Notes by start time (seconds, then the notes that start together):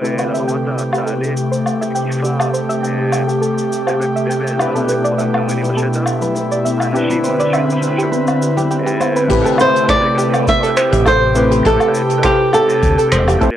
Already playing: C3 A3 C4 E4 G4 B4
0.04 A4, cabasa
0.18 C5, cabasa, low woodblock
0.34 E5, cabasa
0.48 G5, cabasa
0.78 cabasa
0.93 G4, cabasa, low woodblock
1.06 A4, cabasa
1.24 cabasa
1.37 cabasa
1.51 C5, cabasa
1.66 cabasa, low woodblock
1.81 E5, cabasa
1.95 G5, cabasa
2.12 cabasa
2.24 G4, cabasa
2.40 A4, cabasa, low woodblock
2.53 C5, cabasa
2.69 E5, cabasa
2.83 G5, cabasa
3.12 cabasa, low woodblock
3.28 G4, cabasa
3.41 A4, cabasa
3.58 cabasa
3.73 cabasa
3.87 C5, cabasa, low woodblock
4.02 cabasa
4.16 E5, cabasa
4.30 G5, cabasa
4.47 cabasa
4.58 B2 A3 D4 E4 G4 B4, cabasa, low woodblock
4.75 A4, high conga, cabasa
4.89 B4, high bongo, cabasa
5.04 D5, cabasa
5.18 E5, high bongo, cabasa
5.34 high conga, low woodblock
5.49 cabasa
5.63 G4, high bongo, cabasa
5.77 A4, high conga, cabasa
5.92 high bongo, cabasa
6.06 cabasa, low woodblock
6.21 B4, high conga, low conga, cabasa
6.35 high bongo, cabasa
6.52 D5, cabasa
6.65 E5, high bongo, high conga, cabasa
6.80 cabasa, low woodblock
6.93 D3 C4 D4 E4 G4 B4, cabasa
7.10 B4, high bongo, high conga, cabasa
7.24 C5, cabasa
7.39 D5, high bongo, cabasa
7.53 E5, cabasa, low woodblock
7.69 high conga, cabasa
7.82 high bongo, cabasa
7.98 G4, cabasa
8.12 B4, high bongo, high conga, cabasa
8.27 cabasa, low woodblock
8.42 cabasa
8.57 G4, high bongo, high conga, low conga, cabasa
8.71 G4, cabasa
8.86 G4, high bongo, cabasa
9.00 C5, high conga, cabasa, low woodblock
9.16 B4, cabasa
9.28 A1 C3 A3 C4 E4 G4 B4, kick, closed hi-hat, crash, cabasa
9.45 A4, cabasa
9.58 C5, cabasa, low woodblock
9.76 closed hi-hat, cabasa
9.88 C5 D5, finger snap, kick, closed hi-hat, cabasa
10.18 G4, cabasa
10.34 cabasa, low woodblock
10.47 E5, kick, closed hi-hat, cabasa
10.63 A4, closed hi-hat, cabasa
10.77 C5, finger snap, cabasa
10.92 A1 G4, closed hi-hat, cabasa
11.06 A4 C5, kick, closed hi-hat, cabasa, low woodblock
11.35 A3 C4 E4 G4 B4 C5, cabasa
11.51 G4, closed hi-hat, cabasa
11.63 A1 A3 C4 E4 G4 A4 B4, kick, closed hi-hat, cabasa
11.80 A4, cabasa, low woodblock
11.94 cabasa
12.10 closed hi-hat, cabasa
12.23 G4 C5, finger snap, kick, closed hi-hat, cabasa
12.53 G4 A4, cabasa, low woodblock
12.70 cabasa
12.83 D2, kick, closed hi-hat, cabasa
12.98 A4, closed hi-hat, cabasa
13.12 E1 C5, finger snap, cabasa
13.28 G4, closed hi-hat, cabasa, low woodblock
13.41 A3 C4 E4 G4 A4 C5, kick, closed hi-hat, cabasa